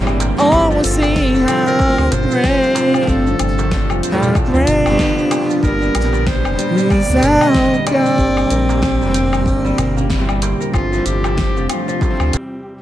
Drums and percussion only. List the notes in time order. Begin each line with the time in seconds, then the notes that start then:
0.07 low woodblock, shaker
0.20 closed hi-hat, darbuka ka, darbuka tek, shaker
0.39 shaker
0.52 kick, low woodblock, shaker
0.71 shaker
0.84 closed hi-hat, shaker
1.02 darbuka tek, low woodblock, shaker
1.16 kick, snare, shaker
1.34 darbuka ka, shaker
1.48 closed hi-hat, low woodblock, shaker
1.67 shaker
1.79 kick, darbuka tek, shaker
1.98 low woodblock, shaker
2.12 closed hi-hat, darbuka tek, darbuka dum, shaker
2.31 shaker
2.44 kick, snare, low woodblock, shaker
2.63 darbuka ka, shaker
2.75 closed hi-hat, darbuka ka, darbuka tek, shaker
2.94 low woodblock, shaker
3.07 kick, shaker
3.27 shaker
3.39 closed hi-hat, low woodblock, shaker
3.59 darbuka tek, shaker
3.71 kick, snare, shaker
3.89 darbuka ka, low woodblock, shaker
4.03 closed hi-hat, shaker
4.22 darbuka dum, shaker
4.35 kick, low woodblock, shaker
4.54 darbuka tek, shaker
4.67 closed hi-hat, darbuka dum, shaker
4.86 low woodblock, shaker
4.99 kick, snare, shaker
5.19 shaker
5.31 closed hi-hat, darbuka ka, darbuka tek, low woodblock, shaker
5.50 shaker
5.63 kick, shaker
5.82 shaker
5.95 closed hi-hat, low woodblock, shaker
6.13 darbuka tek, shaker
6.26 kick, snare, shaker
6.45 darbuka ka, low woodblock, shaker
6.59 closed hi-hat, shaker
6.78 shaker
6.90 kick, darbuka tek, low woodblock, shaker
7.10 shaker
7.22 closed hi-hat, darbuka tek, darbuka dum, shaker
7.41 low woodblock, shaker
7.54 kick, snare, shaker
7.73 darbuka ka, shaker
7.87 closed hi-hat, darbuka ka, darbuka tek, low woodblock, shaker
8.06 shaker
8.18 kick, shaker
8.37 low woodblock, shaker
8.50 closed hi-hat, shaker
8.69 darbuka tek, shaker
8.82 kick, snare, low woodblock, shaker
9.02 darbuka ka, shaker
9.14 closed hi-hat, shaker
9.33 low woodblock, shaker
9.46 kick, shaker
9.66 shaker
9.78 closed hi-hat, darbuka dum, low woodblock, shaker
9.98 shaker
10.10 kick, snare, shaker
10.29 low woodblock, shaker
10.42 closed hi-hat, darbuka ka, darbuka tek, shaker
10.61 shaker
10.74 kick, low woodblock, shaker
10.93 shaker
11.06 closed hi-hat, shaker
11.24 darbuka tek, low woodblock, shaker
11.37 kick, snare, shaker
11.57 darbuka ka, shaker
11.70 closed hi-hat, low woodblock, shaker
11.89 shaker
12.01 kick, darbuka tek, shaker
12.20 low woodblock, shaker
12.33 closed hi-hat, darbuka tek, darbuka dum